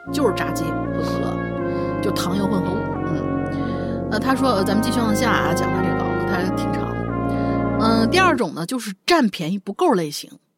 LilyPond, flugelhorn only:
\new Staff \with { instrumentName = "Flugelhorn" } { \time 3/4 \key bes \minor \tempo 4 = 88 des'4 des'2 | des'4 des'2 | c'4 c'2 | des'8 r8 des'2 | }